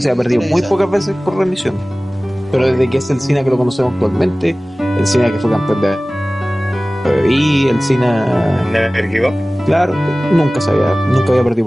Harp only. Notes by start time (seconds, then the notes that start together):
0.31 D4
0.64 E4
0.96 E4
1.28 D4
1.60 E4
1.91 F#4
2.23 G4
2.54 E4
2.87 E4
3.50 C#4
3.82 E4
4.14 F#4
4.79 D4
5.12 E4
5.44 E4
5.77 D4
6.09 E4
6.41 F#4
6.72 G4
7.04 E4
7.37 E4
8.00 C#4
8.32 E4
8.64 F#4
9.28 D4
9.59 E4
9.91 E4
10.23 D4
10.55 E4
10.86 F#4
11.19 G4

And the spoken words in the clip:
Se ha perdido Sí, muy sí. pocas veces por rendición. Pero desde que es el Cena que lo conocemos actualmente, el Cena que fue campeón de y el Cena, Never Give Up. claro, nunca se había, nunca había perdido